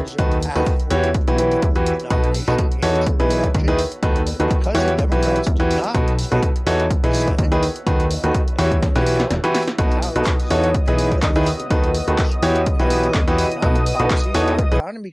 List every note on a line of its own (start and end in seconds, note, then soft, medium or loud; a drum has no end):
0.00 1.38 B3 medium
0.08 closed hi-hat soft
0.18 0.49 D#2 loud
0.18 0.35 D#3 medium
0.18 0.35 D#4 medium
0.18 0.35 F#4 medium
0.18 0.35 A4 medium
0.18 0.35 B4 medium
0.18 kick loud
0.18 closed hi-hat medium
0.32 closed hi-hat soft
0.43 closed hi-hat medium
0.56 0.63 D#2 medium
0.56 0.71 D#3 medium
0.56 0.71 D#4 medium
0.56 0.71 F#4 medium
0.56 0.71 A4 medium
0.56 0.71 B4 medium
0.56 closed hi-hat soft
0.67 kick loud
0.67 closed hi-hat medium
0.80 closed hi-hat soft
0.90 1.21 E2 loud
0.90 1.07 E3 medium
0.90 1.07 E4 medium
0.90 1.07 F#4 medium
0.90 1.07 G4 medium
0.90 1.07 C#5 loud
0.90 closed hi-hat medium
1.04 closed hi-hat soft
1.14 kick loud
1.14 closed hi-hat medium
1.28 1.57 B1 medium
1.28 1.36 E3 medium
1.28 1.36 E4 medium
1.28 1.36 F#4 medium
1.28 1.36 G4 medium
1.28 1.36 B4 medium
1.28 closed hi-hat soft
1.38 1.65 E3 medium
1.38 1.65 E4 medium
1.38 1.65 F#4 medium
1.38 1.65 G4 medium
1.38 1.65 B4 medium
1.38 closed hi-hat medium
1.51 closed hi-hat soft
1.62 1.93 E2 medium
1.62 kick loud
1.62 closed hi-hat medium
1.75 1.91 E3 medium
1.75 1.91 E4 medium
1.75 1.91 F#4 medium
1.75 1.91 G4 medium
1.75 1.91 B4 medium
1.75 closed hi-hat soft
1.86 closed hi-hat medium
2.00 closed hi-hat soft
2.10 2.41 B1 medium
2.10 2.27 B2 medium
2.10 3.36 B3 medium
2.10 2.27 D#4 medium
2.10 2.27 F#4 medium
2.10 2.27 A4 medium
2.10 2.27 B4 loud
2.10 kick loud
2.10 closed hi-hat medium
2.24 closed hi-hat soft
2.34 open hi-hat loud
2.48 2.55 B1 medium
2.48 2.63 B2 medium
2.48 2.63 D#4 medium
2.48 2.63 F#4 medium
2.48 2.63 A4 medium
2.48 2.63 B4 medium
2.48 closed hi-hat soft
2.58 kick loud
2.58 closed hi-hat medium
2.72 closed hi-hat soft
2.82 3.13 E2 loud
2.82 2.99 E3 medium
2.82 2.99 D#4 medium
2.82 2.99 F#4 medium
2.82 2.99 A4 medium
2.82 3.00 C#5 loud
2.82 open hi-hat loud
2.96 closed hi-hat soft
3.07 kick loud
3.07 closed hi-hat medium
3.20 3.49 B1 medium
3.20 3.45 E3 medium
3.20 3.45 D#4 medium
3.20 3.45 E4 medium
3.20 3.45 G#4 medium
3.20 3.45 B4 loud
3.20 closed hi-hat soft
3.31 open hi-hat loud
3.44 kick medium
3.44 closed hi-hat soft
3.55 3.85 D#2 medium
3.55 kick loud
3.55 closed hi-hat medium
3.68 3.77 D#3 medium
3.68 3.77 D#4 medium
3.68 3.77 E4 medium
3.68 3.77 G#4 medium
3.68 3.77 B4 loud
3.68 closed hi-hat soft
3.78 5.22 B3 medium
3.78 open hi-hat loud
3.87 5.22 F#4 medium
3.92 closed hi-hat soft
4.03 4.33 D#2 loud
4.03 4.19 D#3 medium
4.03 4.19 D#4 medium
4.03 4.20 F#4 medium
4.03 4.19 A4 medium
4.03 4.19 B4 loud
4.03 kick loud
4.03 closed hi-hat medium
4.16 closed hi-hat soft
4.27 open hi-hat medium
4.40 4.47 D#2 medium
4.40 4.55 D#3 medium
4.40 4.55 D#4 medium
4.40 4.55 F#4 medium
4.40 4.55 A4 medium
4.40 4.55 B4 medium
4.40 closed hi-hat soft
4.51 kick loud
4.51 closed hi-hat medium
4.64 closed hi-hat soft
4.74 5.05 E2 loud
4.74 4.92 E3 medium
4.74 4.92 E4 medium
4.74 4.92 F#4 medium
4.74 4.91 G4 medium
4.74 4.92 C#5 loud
4.74 open hi-hat loud
4.88 closed hi-hat soft
4.99 kick loud
4.99 closed hi-hat medium
5.06 6.34 B4 medium
5.06 6.34 F#5 medium
5.12 5.41 B1 medium
5.12 5.37 E3 medium
5.12 5.37 E4 medium
5.12 5.37 F#4 medium
5.12 5.37 G4 medium
5.12 5.37 B4 loud
5.12 closed hi-hat soft
5.23 open hi-hat loud
5.36 closed hi-hat soft
5.47 5.77 E2 medium
5.47 kick loud
5.47 closed hi-hat medium
5.60 5.75 E3 medium
5.60 5.75 E4 medium
5.60 5.75 F#4 medium
5.60 5.75 G4 medium
5.60 5.75 B4 loud
5.60 closed hi-hat soft
5.71 open hi-hat medium
5.84 closed hi-hat soft
5.95 6.25 B1 medium
5.95 6.11 B2 medium
5.95 7.20 B3 medium
5.95 6.11 D#4 medium
5.95 6.11 F#4 medium
5.95 6.11 A4 medium
5.95 6.11 B4 medium
5.95 kick loud
5.95 closed hi-hat medium
6.08 closed hi-hat soft
6.19 open hi-hat loud
6.32 6.39 B1 medium
6.32 6.47 B2 medium
6.32 6.47 D#4 medium
6.32 6.47 F#4 medium
6.32 6.47 A4 medium
6.32 6.47 B4 medium
6.32 closed hi-hat soft
6.43 kick loud
6.43 closed hi-hat medium
6.56 closed hi-hat soft
6.67 6.97 E2 loud
6.67 6.83 E3 loud
6.67 6.83 D#4 medium
6.67 6.83 F#4 medium
6.67 6.83 A4 medium
6.67 6.83 C#5 loud
6.67 open hi-hat medium
6.80 closed hi-hat soft
6.91 kick loud
6.91 closed hi-hat medium
7.04 7.33 B1 medium
7.04 7.29 E3 medium
7.04 7.29 D#4 medium
7.04 7.29 E4 medium
7.04 7.29 G#4 medium
7.04 7.29 B4 medium
7.04 closed hi-hat soft
7.15 open hi-hat medium
7.28 kick medium
7.28 closed hi-hat soft
7.39 7.69 D#2 medium
7.39 kick loud
7.39 closed hi-hat medium
7.52 7.61 D#3 medium
7.52 7.61 D#4 medium
7.52 7.61 E4 medium
7.52 7.61 G#4 medium
7.52 7.61 B4 loud
7.52 closed hi-hat soft
7.63 9.07 B3 medium
7.63 open hi-hat medium
7.76 closed hi-hat soft
7.87 8.17 D#2 medium
7.87 8.03 D#3 medium
7.87 8.03 D#4 medium
7.87 8.03 F#4 medium
7.87 8.03 A4 medium
7.87 8.03 B4 loud
7.87 kick loud
7.87 closed hi-hat medium
8.00 closed hi-hat soft
8.11 open hi-hat loud
8.24 8.31 D#2 medium
8.24 8.39 D#3 medium
8.24 8.39 D#4 medium
8.24 8.39 F#4 medium
8.24 8.39 A4 medium
8.24 8.39 B4 medium
8.24 closed hi-hat soft
8.34 kick loud
8.34 closed hi-hat medium
8.48 closed hi-hat soft
8.59 8.89 E2 loud
8.59 8.75 E3 medium
8.59 8.75 E4 medium
8.59 8.75 F#4 medium
8.59 8.75 G4 medium
8.59 8.75 C#5 loud
8.59 open hi-hat medium
8.72 kick medium
8.72 closed hi-hat soft
8.83 kick loud
8.83 snare medium
8.83 closed hi-hat medium
8.96 9.25 B1 medium
8.96 9.21 E3 medium
8.96 9.21 E4 medium
8.96 9.21 F#4 medium
8.96 9.21 G4 medium
8.96 9.21 B4 medium
8.96 snare medium
8.96 closed hi-hat soft
9.07 open hi-hat loud
9.20 snare medium
9.20 closed hi-hat soft
9.31 9.39 E1 medium
9.31 snare medium
9.31 closed hi-hat medium
9.44 9.59 E3 medium
9.44 9.59 E4 medium
9.44 9.59 F#4 medium
9.44 9.59 G4 medium
9.44 9.59 B4 loud
9.44 closed hi-hat soft
9.55 snare medium
9.55 open hi-hat medium
9.68 snare medium
9.68 closed hi-hat soft
9.79 10.09 B1 medium
9.79 9.95 B2 medium
9.79 11.04 B3 medium
9.79 9.95 D#4 medium
9.79 9.95 F#4 medium
9.79 9.95 A4 medium
9.79 9.95 B4 medium
9.79 14.80 D#5 medium
9.79 14.80 D#6 medium
9.79 kick loud
9.79 closed hi-hat medium
9.92 closed hi-hat soft
10.02 open hi-hat loud
10.16 10.23 B1 medium
10.16 10.31 B2 medium
10.16 10.31 D#4 medium
10.16 10.31 F#4 medium
10.16 10.31 A4 medium
10.16 10.31 B4 medium
10.16 closed hi-hat soft
10.27 kick loud
10.27 clap loud
10.27 closed hi-hat medium
10.40 closed hi-hat soft
10.50 10.81 E2 loud
10.50 10.67 E3 medium
10.50 10.67 D#4 medium
10.50 10.67 F#4 medium
10.50 10.67 A4 medium
10.50 10.67 C#5 loud
10.50 open hi-hat loud
10.64 closed hi-hat soft
10.75 kick loud
10.75 closed hi-hat medium
10.88 11.17 B1 medium
10.88 11.13 E3 medium
10.88 11.13 D#4 medium
10.88 11.13 E4 medium
10.88 11.13 G#4 medium
10.88 11.13 B4 medium
10.88 closed hi-hat soft
10.99 open hi-hat loud
11.12 kick medium
11.12 closed hi-hat soft
11.22 11.53 D#2 medium
11.22 kick loud
11.22 clap loud
11.22 closed hi-hat medium
11.36 11.45 D#3 medium
11.36 11.45 D#4 medium
11.36 11.45 E4 medium
11.36 11.45 G#4 medium
11.36 11.45 B4 loud
11.36 closed hi-hat soft
11.46 12.90 B3 medium
11.46 open hi-hat loud
11.60 closed hi-hat soft
11.71 12.01 D#2 loud
11.71 11.88 D#3 medium
11.71 11.87 D#4 medium
11.71 11.88 F#4 medium
11.71 11.88 A4 medium
11.71 11.87 B4 loud
11.71 kick loud
11.71 closed hi-hat medium
11.84 closed hi-hat soft
11.94 open hi-hat loud
12.07 12.15 D#2 medium
12.07 12.23 D#3 medium
12.07 12.23 D#4 medium
12.07 12.23 F#4 medium
12.07 12.23 A4 medium
12.07 12.23 B4 medium
12.07 closed hi-hat soft
12.18 kick loud
12.18 clap loud
12.18 closed hi-hat medium
12.32 closed hi-hat soft
12.42 12.73 E2 loud
12.42 12.59 E3 medium
12.42 12.59 E4 medium
12.42 12.59 F#4 medium
12.42 12.59 G4 medium
12.42 12.59 C#5 loud
12.42 open hi-hat loud
12.56 closed hi-hat soft
12.66 kick loud
12.66 closed hi-hat medium
12.79 13.09 B1 medium
12.79 13.05 E3 medium
12.79 13.05 E4 medium
12.79 13.05 F#4 medium
12.79 13.05 G4 medium
12.79 13.05 B4 loud
12.79 closed hi-hat soft
12.90 open hi-hat loud
13.04 closed hi-hat soft
13.14 13.45 E2 medium
13.14 kick loud
13.14 clap loud
13.14 closed hi-hat medium
13.27 13.43 E3 medium
13.27 13.43 E4 medium
13.27 13.43 F#4 medium
13.27 13.43 G4 medium
13.27 13.43 B4 loud
13.27 closed hi-hat soft
13.38 open hi-hat loud
13.52 closed hi-hat soft
13.62 13.93 B1 medium
13.62 13.79 B2 medium
13.62 14.80 B3 medium
13.62 13.79 D#4 medium
13.62 13.79 F#4 medium
13.62 13.79 A4 medium
13.62 13.79 B4 loud
13.62 kick loud
13.62 closed hi-hat medium
13.75 closed hi-hat soft
13.86 open hi-hat loud
13.99 14.07 B1 medium
13.99 14.15 B2 medium
13.99 14.15 D#4 medium
13.99 14.15 F#4 medium
13.99 14.15 A4 medium
13.99 14.15 B4 medium
13.99 closed hi-hat soft
14.10 kick loud
14.10 clap loud
14.10 closed hi-hat medium
14.24 closed hi-hat soft
14.34 14.65 E2 loud
14.34 14.51 E3 loud
14.34 14.51 D#4 medium
14.34 14.51 F#4 medium
14.34 14.51 A4 medium
14.34 14.51 C#5 loud
14.34 open hi-hat loud
14.48 closed hi-hat soft
14.58 kick loud
14.58 closed hi-hat medium
14.72 14.80 B1 medium
14.72 14.80 E3 medium
14.72 14.80 D#4 medium
14.72 14.80 E4 medium
14.72 14.80 G#4 medium
14.72 14.80 B4 loud
14.72 closed hi-hat soft